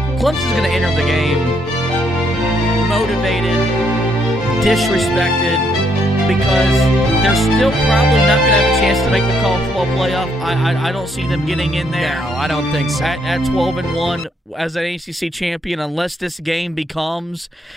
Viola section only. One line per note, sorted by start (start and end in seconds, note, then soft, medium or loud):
1.01 1.64 A4 medium
1.68 2.35 A#4 medium
2.37 2.59 C5 medium
2.59 2.81 A#4 medium
2.82 3.04 A4 medium
3.04 4.36 G4 loud
4.38 5.70 F4 loud
5.74 7.04 G4 loud
7.06 7.72 E4 loud
7.73 9.07 C5 loud
9.07 9.76 A#4 medium
9.76 10.40 G4 medium
10.45 10.53 A4 medium
10.69 10.92 G4 medium
10.91 11.15 A#4 medium
11.14 11.46 C4 medium
11.47 11.59 E4 medium
11.59 11.82 D4 soft
11.82 12.26 C4 medium
12.27 12.35 F4 medium
12.50 12.94 D4 medium
12.94 13.16 C4 soft
13.17 13.82 C4 medium
13.84 13.92 C4 medium
13.84 13.92 F4 medium
14.05 14.13 C4 soft
14.05 14.13 F4 soft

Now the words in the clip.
Clemson's going to enter the game motivated disrespected because they're still probably not going to have a chance to make the college football playoff. I, I, I don't see them getting in there. No, I don't think so. At, at twelve and one as an ACC champion, unless this game becomes